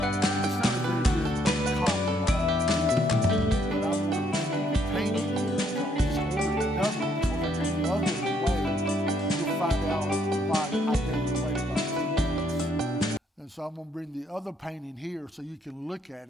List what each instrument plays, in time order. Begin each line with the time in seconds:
Already playing: steel-string acoustic guitar G2 D3 G3 B3 D4 G4, fingered electric bass G2, five-string banjo G4 D5
0.02 five-string banjo B4, clean electric guitar F#5, glockenspiel F#6, shaker
0.13 shaker
0.22 steel-string acoustic guitar G3 B3 D4 G4, five-string banjo D5, clean electric guitar G5, glockenspiel G6, snare, clap, closed hi-hat
0.34 shaker
0.43 steel-string acoustic guitar G3 B3 D4 G4, five-string banjo G5, shaker
0.54 clap
0.64 fingered electric bass B2, steel-string acoustic guitar G3 B3 D4 G4, five-string banjo D5, snare, clap, closed hi-hat
0.75 shaker
0.84 steel-string acoustic guitar G3 B3 D4 G4, five-string banjo B4
1.05 fingered electric bass D2, steel-string acoustic guitar D3 A3 D4 F#4 A4, five-string banjo F#4, kick, clap, closed hi-hat, shaker
1.25 five-string banjo A4, shaker
1.36 shaker
1.45 steel-string acoustic guitar A3 D4 F#4 A4, clean electric guitar B4, five-string banjo D5, glockenspiel B5, snare, clap, closed hi-hat
1.57 shaker
1.66 clean electric guitar B4, five-string banjo F#5, glockenspiel B5, shaker
1.77 clap
1.86 fingered electric bass F#2, steel-string acoustic guitar A3 D4 F#4 A4, five-string banjo D5, clean electric guitar D5, glockenspiel D6, snare, clap, closed hi-hat
2.07 steel-string acoustic guitar D4 F#4 A4, five-string banjo A4
2.27 fingered electric bass E2, steel-string acoustic guitar E3 G3 B3 D4 G4, five-string banjo E4, clean electric guitar E5, glockenspiel E6, kick, clap, closed hi-hat, shaker
2.39 shaker
2.48 five-string banjo G4
2.60 shaker
2.68 steel-string acoustic guitar G3 B3 D4 G4, five-string banjo D5, snare, clap
2.80 shaker
2.89 fingered electric bass B2, five-string banjo E5, shaker
2.97 high tom
3.09 fingered electric bass A2, steel-string acoustic guitar G3 B3 D4 G4, five-string banjo D5, clap, mid tom, shaker
3.22 mid tom, shaker
3.29 fingered electric bass G2, clean electric guitar A3, five-string banjo G4, shaker
3.38 clap, floor tom
3.51 steel-string acoustic guitar G2 D3 G3 B3 D4 G4 B4, fingered electric bass G2, clean electric guitar B3, five-string banjo G4, kick, closed hi-hat, shaker
3.62 shaker
3.71 clean electric guitar D4, steel-string acoustic guitar G4, five-string banjo B4
3.82 shaker
3.92 steel-string acoustic guitar G3 B3 D4 G4, five-string banjo D5, closed hi-hat
4.03 shaker
4.12 steel-string acoustic guitar G3 B3 D4 G4, clean electric guitar F#4, five-string banjo G5, shaker
4.33 steel-string acoustic guitar D3 G3 B3 D4 G4, clean electric guitar E4, snare, closed hi-hat
4.44 shaker
4.52 steel-string acoustic guitar B3 D4 G4 B4, clean electric guitar D4, five-string banjo B4, shaker
4.57 steel-string acoustic guitar G3
4.72 steel-string acoustic guitar G2 D3 G3 B3 D4 G4, fingered electric bass G2, clean electric guitar D4, five-string banjo G4, kick, closed hi-hat, shaker
4.85 shaker
4.93 clean electric guitar A3, five-string banjo B4
4.97 steel-string acoustic guitar G4
5.06 shaker
5.14 steel-string acoustic guitar G3 B3 D4 G4, clean electric guitar B3, five-string banjo D5, closed hi-hat
5.27 shaker
5.36 steel-string acoustic guitar G3 B3 D4 G4 A4, five-string banjo G5, shaker
5.48 steel-string acoustic guitar B4
5.58 steel-string acoustic guitar F#3 G3 B3 D4 G4, snare, closed hi-hat
5.68 shaker
5.76 steel-string acoustic guitar E3 G3 B3 D4 G4, clean electric guitar C#4, five-string banjo B4, shaker
5.96 fingered electric bass D2, steel-string acoustic guitar D3, clean electric guitar D4, five-string banjo F#4, kick, closed hi-hat
6.00 steel-string acoustic guitar A3 D4 F#4 A4, shaker
6.10 shaker
6.17 steel-string acoustic guitar D4, clean electric guitar F#4, five-string banjo A4
6.31 shaker
6.37 steel-string acoustic guitar A3 D4, clean electric guitar G4, five-string banjo D5
6.41 steel-string acoustic guitar F#4 A4, closed hi-hat
6.52 shaker
6.57 clean electric guitar A4, steel-string acoustic guitar A4, five-string banjo F#5, shaker
6.62 steel-string acoustic guitar D4 F#4
6.78 steel-string acoustic guitar C#3 A3 D4, clean electric guitar F#4
6.82 steel-string acoustic guitar F#4 A4, snare, closed hi-hat
6.92 shaker
7.00 steel-string acoustic guitar D3 D4 F#4 A4, clean electric guitar E4, five-string banjo A4, shaker
7.21 fingered electric bass E2, steel-string acoustic guitar E3 G3 B3 D4 G4, clean electric guitar E4, five-string banjo E4, kick, closed hi-hat, shaker
7.33 shaker
7.42 clean electric guitar B3, steel-string acoustic guitar D4, five-string banjo G4
7.54 shaker
7.61 steel-string acoustic guitar G3, clean electric guitar D4, five-string banjo D5, closed hi-hat
7.65 steel-string acoustic guitar B3 D4 G4
7.84 steel-string acoustic guitar B3 D4 G4, five-string banjo E5, shaker
7.96 shaker
8.03 steel-string acoustic guitar B2 G3 B3 D4, clean electric guitar F#4, snare, closed hi-hat
8.07 steel-string acoustic guitar G4
8.16 shaker
8.23 clean electric guitar G4, five-string banjo G4, shaker
8.27 steel-string acoustic guitar B3 D4 G4
8.46 steel-string acoustic guitar G2 D3 G3 B3 D4 G4, fingered electric bass G2, five-string banjo G4, kick, closed hi-hat, shaker
8.57 shaker
8.65 steel-string acoustic guitar D4, clean electric guitar E4, five-string banjo B4
8.78 shaker
8.86 steel-string acoustic guitar G3 B3 D4 G4, clean electric guitar E4, five-string banjo D5, closed hi-hat
8.99 shaker
9.07 steel-string acoustic guitar B3 D4 G4 A4, clean electric guitar D4, five-string banjo G5, shaker
9.11 steel-string acoustic guitar G3
9.19 steel-string acoustic guitar B4
9.29 steel-string acoustic guitar D3 G3 B3 D4 G4, snare, closed hi-hat
9.40 shaker
9.47 steel-string acoustic guitar D4 G4, clean electric guitar E4, five-string banjo B4, shaker
9.52 steel-string acoustic guitar G3 B3
9.69 steel-string acoustic guitar G2 D3 G3 B3 D4 G4, fingered electric bass G2, clean electric guitar D4, five-string banjo G4, kick, closed hi-hat, shaker
9.81 shaker
9.90 steel-string acoustic guitar D4, clean electric guitar F#4, five-string banjo B4
10.02 shaker
10.10 steel-string acoustic guitar G3 B3 D4, clean electric guitar G4, five-string banjo D5, closed hi-hat
10.14 steel-string acoustic guitar G4
10.23 shaker
10.32 steel-string acoustic guitar G3 B3 D4 G4, five-string banjo G5, shaker
10.53 steel-string acoustic guitar G3 B3 D4 G4, snare, closed hi-hat
10.64 shaker
10.72 clean electric guitar A3, steel-string acoustic guitar A3 B3 D4 G4, five-string banjo B4, shaker
10.77 steel-string acoustic guitar G3
10.92 fingered electric bass B1, steel-string acoustic guitar B2 F#3 B3 D4 B4, clean electric guitar B3, five-string banjo F#4, kick, closed hi-hat, shaker
10.97 steel-string acoustic guitar F#4
11.06 shaker
11.13 clean electric guitar D4, steel-string acoustic guitar D4, five-string banjo B4
11.27 shaker
11.35 steel-string acoustic guitar B3 D4 F#4 B4, five-string banjo D5, closed hi-hat
11.47 shaker
11.55 steel-string acoustic guitar B3 D4 F#4 B4, clean electric guitar F#4, five-string banjo F#5, shaker
11.75 steel-string acoustic guitar C#3 B3 D4 F#4 B4, clean electric guitar E4, snare, closed hi-hat
11.88 shaker
11.96 steel-string acoustic guitar D3, five-string banjo B4, shaker
12.17 fingered electric bass E2, steel-string acoustic guitar E3 G3 B3 D4 E4 G4 B4, clean electric guitar D4, five-string banjo G4, kick, closed hi-hat, shaker
12.38 steel-string acoustic guitar D4, five-string banjo D5, shaker
12.49 shaker
12.59 steel-string acoustic guitar G3 B3 D4 E4 G4, five-string banjo E5, closed hi-hat
12.79 fingered electric bass B2, steel-string acoustic guitar G4, five-string banjo G5, shaker
13.00 fingered electric bass A2, steel-string acoustic guitar E3 B3 D4 E4 G4, snare, closed hi-hat, shaker
13.11 shaker